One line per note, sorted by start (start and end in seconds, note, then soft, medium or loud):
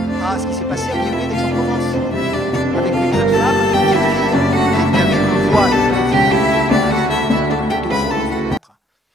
0.00 0.68 F2 medium
0.00 0.22 A3 soft
0.00 0.09 C4 medium
0.09 0.43 C4 medium
0.09 0.29 D4 medium
0.09 0.33 D5 medium
0.30 0.73 C4 medium
0.30 0.64 A4 medium
0.30 0.73 C5 medium
0.51 0.72 C4 soft
0.72 0.92 F1 medium
0.72 0.92 F2 medium
0.72 0.92 A4 medium
0.72 0.93 A5 medium
0.91 1.11 A3 medium
0.91 1.11 C4 soft
0.91 1.11 F4 medium
0.91 1.01 G4 medium
0.91 1.14 G5 loud
1.12 1.31 A3 soft
1.12 1.31 C4 soft
1.12 1.21 E4 medium
1.12 1.31 F4 soft
1.12 1.33 E5 medium
1.33 1.53 F1 medium
1.33 1.53 F2 medium
1.33 1.54 F4 medium
1.33 1.53 F5 loud
1.53 1.72 A3 medium
1.53 1.72 C4 soft
1.53 1.96 D4 medium
1.53 1.72 F4 medium
1.53 1.95 D5 medium
1.74 1.92 A3 soft
1.74 1.92 C4 soft
1.74 1.92 F4 soft
1.93 2.13 E1 medium
1.93 2.13 E2 medium
1.93 2.13 C4 medium
1.93 2.12 C5 medium
2.13 2.31 G3 medium
2.13 2.32 C4 medium
2.13 2.35 E4 medium
2.13 2.32 G4 medium
2.13 2.35 E5 loud
2.33 2.51 G3 soft
2.33 2.51 C4 medium
2.33 2.53 D4 medium
2.33 2.52 G4 medium
2.33 2.53 D5 loud
2.53 2.73 F1 medium
2.53 2.73 F2 medium
2.53 2.75 D4 loud
2.53 2.61 D5 loud
2.73 2.92 F3 medium
2.73 2.95 C4 medium
2.73 2.92 F4 medium
2.73 2.92 A4 medium
2.73 2.94 C5 medium
2.92 3.12 F3 medium
2.92 3.14 F4 medium
2.92 3.12 F4 soft
2.92 3.12 A4 medium
2.92 3.12 F5 loud
3.13 3.33 G1 medium
3.13 3.33 G2 medium
3.13 3.35 A#4 loud
3.13 3.21 A#5 loud
3.32 3.52 A#3 medium
3.32 3.52 D4 medium
3.32 3.52 G4 medium
3.32 3.75 A4 medium
3.32 3.75 A5 loud
3.54 3.72 A#3 soft
3.54 3.72 D4 medium
3.54 3.72 G4 medium
3.73 3.93 G1 medium
3.73 3.93 G2 medium
3.73 3.96 G4 loud
3.73 3.95 G5 loud
3.93 4.12 A#3 medium
3.93 4.12 D4 medium
3.93 4.33 E4 loud
3.93 4.12 G4 medium
3.93 4.34 E5 loud
4.14 4.32 A#3 medium
4.14 4.32 D4 medium
4.14 4.32 G4 medium
4.32 4.53 F#1 medium
4.32 4.53 F#2 medium
4.32 4.41 D4 medium
4.32 4.54 D5 loud
4.52 4.71 A3 medium
4.52 4.71 D4 medium
4.52 4.73 F#4 loud
4.52 4.72 A4 medium
4.52 4.75 F#5 loud
4.73 4.91 A3 medium
4.73 4.92 D4 medium
4.73 4.82 E4 loud
4.73 4.92 A4 medium
4.73 4.92 E5 loud
4.93 5.12 G1 medium
4.93 5.12 G2 medium
4.93 5.02 E4 loud
4.93 5.14 E5 loud
5.13 5.31 A#3 medium
5.13 5.54 D4 loud
5.13 5.31 D4 medium
5.13 5.31 G4 medium
5.13 5.51 D5 loud
5.33 5.51 A#3 medium
5.33 5.51 D4 medium
5.33 5.51 G4 medium
5.52 5.72 B1 loud
5.52 5.72 B2 medium
5.52 5.73 B4 loud
5.52 5.73 B5 loud
5.72 5.90 B3 medium
5.72 5.90 D4 medium
5.72 5.91 G4 medium
5.72 5.91 A4 medium
5.72 5.91 A5 loud
5.92 6.10 B3 medium
5.92 6.10 D4 medium
5.92 6.00 F#4 medium
5.92 6.11 G4 medium
5.92 6.13 F#5 loud
6.11 6.31 C#2 medium
6.11 6.31 C#3 medium
6.11 6.33 G4 loud
6.11 6.33 G5 loud
6.31 6.49 A3 medium
6.31 6.72 E4 loud
6.31 6.49 G4 medium
6.31 6.50 A4 medium
6.31 6.70 E5 loud
6.51 6.69 A3 medium
6.51 6.69 G4 medium
6.51 6.69 A4 medium
6.70 6.90 D2 medium
6.70 6.90 D3 medium
6.70 6.90 D4 loud
6.70 6.93 D5 loud
6.90 7.08 A3 medium
6.90 7.09 F#4 medium
6.90 7.09 A4 medium
6.90 7.09 F#5 loud
7.10 7.28 A3 medium
7.10 7.18 E4 medium
7.10 7.28 F#4 medium
7.10 7.28 A4 medium
7.10 7.29 E5 loud
7.30 7.49 D2 medium
7.30 7.49 D3 medium
7.30 7.48 E4 loud
7.30 7.38 E5 loud
7.49 7.68 A3 medium
7.49 7.57 D4 medium
7.49 7.68 F#4 medium
7.49 7.69 A4 medium
7.49 7.58 D5 medium
7.70 7.88 A3 medium
7.70 7.88 F#4 medium
7.70 7.78 G4 medium
7.70 7.89 A4 medium
7.70 7.78 G5 loud
7.90 8.10 C#2 medium
7.90 8.10 C#3 medium
7.90 7.98 B4 loud
7.90 8.13 B5 loud
8.11 8.29 A3 medium
8.11 8.29 E4 medium
8.11 8.31 A4 medium
8.11 8.30 A4 medium
8.11 8.30 A5 medium
8.31 8.49 A3 soft
8.31 8.50 E4 soft
8.31 8.52 F#4 medium
8.31 8.50 A4 medium
8.31 8.39 F#5 medium
8.51 8.57 B1 medium
8.51 8.57 B2 medium
8.51 8.57 G4 medium
8.51 8.57 G5 medium